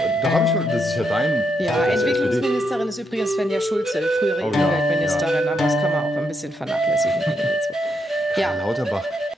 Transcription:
Already playing: B2 E5
0.24 E3
0.29 E5
0.60 E5
0.68 D5
1.02 D5
1.68 B2
1.73 B4
2.42 G4
3.16 G4
3.49 A4
3.85 B4
3.93 D5
4.01 B4
4.53 D3
4.58 D5
5.26 B4
5.59 D3 D5
6.67 E5
7.20 D5
7.37 D5
7.73 E5
8.09 D5
8.85 D5
8.94 E5
9.03 D5
9.11 E5
9.19 D5
9.30 E5

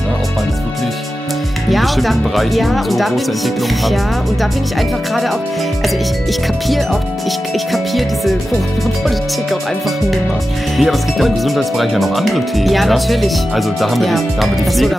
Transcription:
Already playing: F#1 E3 F#3 A3 C#4 F#4 A4 C#5 E5
0.24 shaker
0.38 shaker
0.45 D3 D4
0.49 D2 D3 C#5 F#5, kick, shaker
0.77 shaker
0.91 shaker
1.04 shaker
1.27 D3 D4 C#5 F#5, shaker
1.44 kick, shaker
1.56 A1, finger snap, shaker
1.83 kick, shaker
1.99 shaker
2.10 D2, shaker
2.24 high bongo
2.36 A1, high bongo, shaker
2.52 shaker
2.60 G1 G3 B3 D4
2.64 B4 F#5, kick, shaker
2.90 high bongo, shaker
3.06 shaker
3.18 shaker
3.42 G3 D4 B4 F#5, high bongo, shaker
3.59 shaker
3.70 B1, finger snap, shaker
3.85 high bongo
3.98 kick, shaker
4.12 high bongo, shaker
4.26 shaker
4.51 G1, shaker
4.66 shaker
4.74 E3 D4
4.78 E1 E4 G4 D5 E5, kick, closed hi-hat, shaker
4.92 closed hi-hat
5.05 E5, shaker
5.18 closed hi-hat, shaker
5.31 closed hi-hat, shaker
5.45 closed hi-hat
5.56 E3 D4 G4 E5, shaker
5.61 D5
5.72 kick, closed hi-hat, shaker
5.85 B1 C#5, finger snap, closed hi-hat, shaker
6.12 B4, kick, shaker
6.25 closed hi-hat, shaker
6.38 E1 E5, closed hi-hat, shaker
6.53 closed hi-hat, high bongo
6.65 B1, high bongo, shaker
6.79 F#5, closed hi-hat, shaker
6.88 F#3 C#4
6.92 F#1 E3 A3 E4 F#4 A4 E5, kick, closed hi-hat, shaker
7.06 closed hi-hat
7.18 F#5, high bongo, shaker
7.33 closed hi-hat, shaker
7.45 E5, closed hi-hat, shaker
7.61 closed hi-hat
7.70 F#3 C#4 A4 E5, high bongo, shaker
7.74 C#5
7.87 closed hi-hat, shaker
7.98 C#2, finger snap, closed hi-hat, shaker
8.13 high bongo
8.26 A1, kick, shaker
8.40 closed hi-hat, high bongo, shaker
8.52 F#1 A4, closed hi-hat, shaker
8.67 closed hi-hat
8.80 shaker
8.93 C#5, closed hi-hat, shaker
9.02 D2 D3 D4
9.06 D3 D5 F#5, kick, closed hi-hat, shaker
9.21 closed hi-hat
9.33 D5, shaker
9.47 closed hi-hat, shaker
9.60 closed hi-hat, shaker
9.74 closed hi-hat
9.84 D3 D4 C#5 F#5, shaker
10.01 kick, closed hi-hat, shaker
10.13 A1, finger snap, closed hi-hat, shaker
10.40 kick, shaker
10.55 closed hi-hat, shaker
10.66 D2 F#5, closed hi-hat, shaker
10.81 closed hi-hat, high bongo
10.93 A1, high bongo, shaker
11.08 E5, closed hi-hat, shaker
11.16 G3 B3 D4
11.20 G1 G3 B4 F#5, kick, closed hi-hat, shaker
11.35 closed hi-hat
11.47 high bongo, shaker
11.62 closed hi-hat, shaker
11.74 D5, closed hi-hat, shaker
11.89 closed hi-hat
11.99 G3 D4 B4 F#5, high bongo, shaker
12.14 closed hi-hat, shaker
12.24 E3 B3 F#4, finger snap, closed hi-hat
12.28 A3 A4 E5, shaker
12.42 high bongo
12.54 B1, kick, shaker
12.68 closed hi-hat, high bongo, shaker
12.81 closed hi-hat, shaker
12.96 closed hi-hat
13.08 D5, shaker
13.22 E5, closed hi-hat, shaker
13.31 E3 D4, closed hi-hat
13.35 E1 E3 B3 D4 G4 E5 F#5, kick, shaker
13.49 closed hi-hat
13.62 shaker
13.76 closed hi-hat, shaker
13.89 closed hi-hat, shaker
14.02 closed hi-hat
14.13 E3 D4 G4 E5, shaker
14.29 kick, closed hi-hat, shaker
14.41 B1 D5, finger snap, closed hi-hat, shaker
14.57 C#5
14.69 kick, shaker
14.83 D5, closed hi-hat, shaker

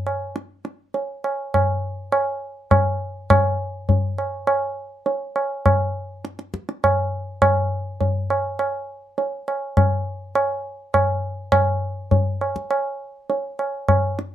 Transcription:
0.07 tabla na
0.36 tabla te
0.65 tabla te
0.94 tabla tin
1.24 tabla na
1.54 tabla na, tabla ge
2.12 tabla na
2.71 tabla na, tabla ge
3.30 tabla na, tabla ge
3.89 tabla tin, tabla ge
4.18 tabla na
4.47 tabla na
5.06 tabla tin
5.36 tabla na
5.66 tabla na, tabla ge
6.25 tabla te
6.39 tabla te
6.54 tabla ke
6.69 tabla te
6.84 tabla na, tabla ge
7.42 tabla na, tabla ge
8.01 tabla tin, tabla ge
8.30 tabla na
8.59 tabla na
9.18 tabla tin
9.48 tabla na
9.77 tabla na, tabla ge
10.35 tabla na
10.94 tabla na, tabla ge
11.52 tabla na, tabla ge
12.11 tabla tin, tabla ge
12.41 tabla na
12.56 tabla ke
12.71 tabla na
13.30 tabla tin
13.59 tabla na
13.88 tabla na, tabla ge
14.19 tabla te

